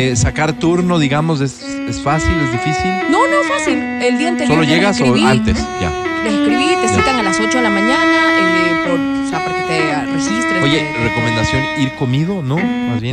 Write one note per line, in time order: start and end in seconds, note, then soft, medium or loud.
0.03 0.08 B3 medium
0.09 0.16 B3 medium
0.18 0.23 B3 medium
0.24 0.31 B3 soft
0.33 0.39 B3 medium
0.40 0.47 B3 soft
0.48 0.54 B3 medium
0.56 0.62 B3 soft
0.63 0.69 B3 medium
0.71 0.77 B3 soft
0.78 0.85 B3 medium
0.86 0.92 B3 soft
0.93 0.99 B3 medium
1.00 1.07 B3 medium
1.08 1.14 B3 medium
1.15 1.22 B3 medium
1.60 2.03 C#4 medium
2.06 2.55 E4 medium
2.54 3.03 F#4 medium
3.01 3.49 E4 medium
3.48 3.72 D#4 medium
3.71 5.11 B3 medium
5.12 5.59 A3 medium
5.58 6.06 F#4 loud
6.05 6.30 E4 medium
6.28 6.50 D4 loud
6.51 6.99 F#4 loud
6.98 7.20 A4 loud
7.21 8.88 E4 loud
8.86 9.31 C#4 loud
9.32 9.80 F#4 medium
9.79 9.92 E4 medium
9.91 10.02 C#4 medium
10.03 10.28 C#4 medium
10.26 10.74 E4 loud
10.73 12.34 D#4 loud
12.56 12.99 B3 medium